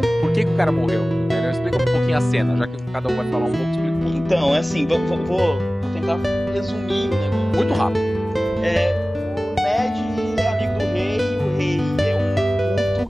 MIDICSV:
0, 0, Header, 1, 2, 480
1, 0, Start_track
1, 0, Key_signature, 1, "minor"
1, 0, Tempo, 845070
1, 26, Time_signature, 2, 2, 24, 8
1, 987, Tempo, 887574
1, 1467, Tempo, 930233
1, 2907, Tempo, 864553
1, 2908, Key_signature, 1, "major"
1, 3867, Tempo, 808625
1, 7371, End_track
2, 0, Start_track
2, 0, Title_t, "Nylon-string guitar"
2, 0, Program_c, 0, 24
2, 17, Note_on_c, 0, 46, 63
2, 18, Note_on_c, 0, 70, 99
2, 130, Note_on_c, 0, 52, 54
2, 265, Note_on_c, 0, 54, 53
2, 382, Note_on_c, 0, 64, 51
2, 480, Note_off_c, 0, 70, 0
2, 501, Note_on_c, 0, 66, 54
2, 503, Note_on_c, 0, 73, 84
2, 622, Note_off_c, 0, 64, 0
2, 629, Note_on_c, 0, 64, 51
2, 734, Note_off_c, 0, 73, 0
2, 738, Note_off_c, 0, 66, 0
2, 740, Note_on_c, 0, 76, 81
2, 745, Note_on_c, 0, 66, 52
2, 859, Note_off_c, 0, 52, 0
2, 861, Note_off_c, 0, 64, 0
2, 867, Note_on_c, 0, 64, 54
2, 960, Note_off_c, 0, 46, 0
2, 975, Note_off_c, 0, 76, 0
2, 981, Note_on_c, 0, 71, 83
2, 987, Note_off_c, 0, 66, 0
2, 987, Note_on_c, 0, 47, 60
2, 988, Note_off_c, 0, 54, 0
2, 988, Note_off_c, 0, 64, 0
2, 1014, Note_off_c, 0, 71, 0
2, 1017, Note_on_c, 0, 72, 74
2, 1055, Note_off_c, 0, 72, 0
2, 1057, Note_on_c, 0, 71, 86
2, 1102, Note_on_c, 0, 59, 49
2, 1223, Note_on_c, 0, 55, 47
2, 1339, Note_on_c, 0, 64, 42
2, 1453, Note_off_c, 0, 47, 0
2, 1465, Note_off_c, 0, 64, 0
2, 1466, Note_off_c, 0, 59, 0
2, 1468, Note_off_c, 0, 55, 0
2, 1472, Note_on_c, 0, 47, 60
2, 1594, Note_on_c, 0, 54, 46
2, 1683, Note_off_c, 0, 71, 0
2, 1705, Note_on_c, 0, 66, 68
2, 1709, Note_on_c, 0, 57, 40
2, 1826, Note_on_c, 0, 63, 47
2, 1936, Note_off_c, 0, 66, 0
2, 1937, Note_off_c, 0, 47, 0
2, 1938, Note_on_c, 0, 64, 67
2, 1944, Note_off_c, 0, 54, 0
2, 1946, Note_on_c, 0, 52, 51
2, 1948, Note_off_c, 0, 63, 0
2, 1950, Note_off_c, 0, 57, 0
2, 2062, Note_on_c, 0, 55, 39
2, 2183, Note_on_c, 0, 59, 39
2, 2301, Note_off_c, 0, 55, 0
2, 2307, Note_on_c, 0, 55, 36
2, 2417, Note_off_c, 0, 59, 0
2, 2424, Note_on_c, 0, 59, 40
2, 2534, Note_off_c, 0, 55, 0
2, 2540, Note_on_c, 0, 55, 38
2, 2649, Note_off_c, 0, 64, 0
2, 2658, Note_on_c, 0, 69, 54
2, 2659, Note_off_c, 0, 59, 0
2, 2665, Note_on_c, 0, 59, 39
2, 2768, Note_off_c, 0, 55, 0
2, 2774, Note_on_c, 0, 55, 42
2, 2886, Note_off_c, 0, 52, 0
2, 2889, Note_off_c, 0, 69, 0
2, 2891, Note_on_c, 0, 71, 69
2, 2896, Note_on_c, 0, 43, 58
2, 2898, Note_off_c, 0, 55, 0
2, 2902, Note_off_c, 0, 59, 0
2, 3009, Note_on_c, 0, 55, 49
2, 3135, Note_on_c, 0, 59, 46
2, 3247, Note_on_c, 0, 67, 42
2, 3358, Note_off_c, 0, 71, 0
2, 3367, Note_on_c, 0, 74, 75
2, 3487, Note_off_c, 0, 55, 0
2, 3494, Note_on_c, 0, 55, 46
2, 3604, Note_off_c, 0, 59, 0
2, 3610, Note_on_c, 0, 59, 48
2, 3726, Note_off_c, 0, 67, 0
2, 3733, Note_on_c, 0, 67, 50
2, 3838, Note_off_c, 0, 74, 0
2, 3839, Note_off_c, 0, 43, 0
2, 3851, Note_on_c, 0, 72, 76
2, 3855, Note_on_c, 0, 43, 59
2, 3858, Note_off_c, 0, 59, 0
2, 3859, Note_off_c, 0, 67, 0
2, 3860, Note_off_c, 0, 55, 0
2, 3972, Note_on_c, 0, 57, 45
2, 4098, Note_off_c, 0, 72, 0
2, 4099, Note_on_c, 0, 64, 50
2, 4099, Note_on_c, 0, 71, 67
2, 4218, Note_off_c, 0, 57, 0
2, 4226, Note_on_c, 0, 57, 43
2, 4340, Note_off_c, 0, 71, 0
2, 4345, Note_on_c, 0, 69, 75
2, 4463, Note_on_c, 0, 55, 46
2, 4582, Note_off_c, 0, 69, 0
2, 4584, Note_off_c, 0, 64, 0
2, 4585, Note_on_c, 0, 72, 67
2, 4591, Note_on_c, 0, 64, 51
2, 4703, Note_off_c, 0, 57, 0
2, 4710, Note_on_c, 0, 57, 53
2, 4808, Note_off_c, 0, 43, 0
2, 4822, Note_off_c, 0, 72, 0
2, 4826, Note_on_c, 0, 42, 64
2, 4828, Note_on_c, 0, 74, 81
2, 4830, Note_off_c, 0, 55, 0
2, 4834, Note_off_c, 0, 57, 0
2, 4835, Note_off_c, 0, 64, 0
2, 4945, Note_on_c, 0, 57, 44
2, 5057, Note_on_c, 0, 62, 55
2, 5188, Note_on_c, 0, 69, 54
2, 5296, Note_off_c, 0, 74, 0
2, 5307, Note_off_c, 0, 69, 0
2, 5309, Note_on_c, 0, 78, 87
2, 5424, Note_off_c, 0, 57, 0
2, 5431, Note_on_c, 0, 57, 45
2, 5543, Note_off_c, 0, 62, 0
2, 5550, Note_on_c, 0, 62, 47
2, 5667, Note_on_c, 0, 69, 59
2, 5767, Note_off_c, 0, 42, 0
2, 5772, Note_off_c, 0, 78, 0
2, 5787, Note_on_c, 0, 43, 73
2, 5787, Note_on_c, 0, 76, 98
2, 5791, Note_off_c, 0, 69, 0
2, 5792, Note_off_c, 0, 57, 0
2, 5792, Note_off_c, 0, 62, 0
2, 5917, Note_on_c, 0, 59, 49
2, 6019, Note_off_c, 0, 76, 0
2, 6036, Note_on_c, 0, 74, 73
2, 6038, Note_on_c, 0, 62, 56
2, 6143, Note_off_c, 0, 59, 0
2, 6150, Note_on_c, 0, 59, 51
2, 6266, Note_off_c, 0, 74, 0
2, 6269, Note_on_c, 0, 71, 76
2, 6393, Note_on_c, 0, 50, 58
2, 6501, Note_off_c, 0, 62, 0
2, 6502, Note_off_c, 0, 71, 0
2, 6508, Note_on_c, 0, 62, 55
2, 6616, Note_off_c, 0, 59, 0
2, 6623, Note_on_c, 0, 59, 62
2, 6723, Note_off_c, 0, 43, 0
2, 6741, Note_on_c, 0, 74, 102
2, 6746, Note_off_c, 0, 59, 0
2, 6748, Note_off_c, 0, 62, 0
2, 6748, Note_on_c, 0, 43, 78
2, 6750, Note_off_c, 0, 50, 0
2, 6865, Note_on_c, 0, 59, 52
2, 6968, Note_on_c, 0, 76, 83
2, 6973, Note_off_c, 0, 74, 0
2, 6974, Note_on_c, 0, 67, 58
2, 7097, Note_off_c, 0, 59, 0
2, 7099, Note_on_c, 0, 71, 50
2, 7207, Note_off_c, 0, 76, 0
2, 7210, Note_on_c, 0, 74, 91
2, 7335, Note_on_c, 0, 59, 53
2, 7371, Note_off_c, 0, 43, 0
2, 7371, Note_off_c, 0, 59, 0
2, 7371, Note_off_c, 0, 67, 0
2, 7371, Note_off_c, 0, 71, 0
2, 7371, Note_off_c, 0, 74, 0
2, 7371, End_track
0, 0, End_of_file